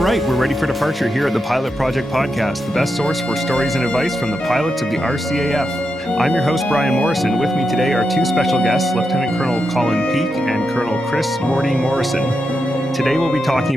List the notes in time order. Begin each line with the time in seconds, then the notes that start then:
Already playing: C#2 G#3 F4 G#4 C#5
0.41 G#2 F4
1.00 G#3 F4 C#5
1.60 C#3 C#5
2.20 G#3 F4 C#5
2.75 A#1 F3 F5
3.04 C#5
3.30 C#4
3.56 C#5
3.85 A#3
4.12 C#5
4.39 D#3 D#5
4.69 C#5
4.95 F2 F3 F5
5.24 C#5
5.50 C#4
5.78 C#5
6.06 F#3 A#3 F#5
6.33 C#5
6.60 G#3 D#5 G#5
6.89 C#5
7.14 A#1 F#3 F#5
7.43 C5
7.70 D#4
7.95 C5
8.22 C4
8.48 C5
8.75 C#5
9.01 C5
9.27 A#1 F3 F5
9.55 D#4
9.81 D#3 C4 D#5
10.07 C5
10.34 A#2 C4 A#4
10.61 C5
10.88 C#5
11.15 C5
11.42 A1 C#3 C#5
11.70 C5
11.96 F4
12.24 C5
12.49 C4
12.75 C5
13.00 C3 C5 C#5
13.29 C5
13.54 A1 D#3 D#5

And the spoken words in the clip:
right, we're ready for departure here at the Pilot Project Podcast, the best source for stories and advice from the pilots of the RCAF. I'm your host, Brian Morrison. With me today are two special guests, Lieutenant Colonel Colin Peek and Colonel Chris Morty Morrison. Today, we'll be talking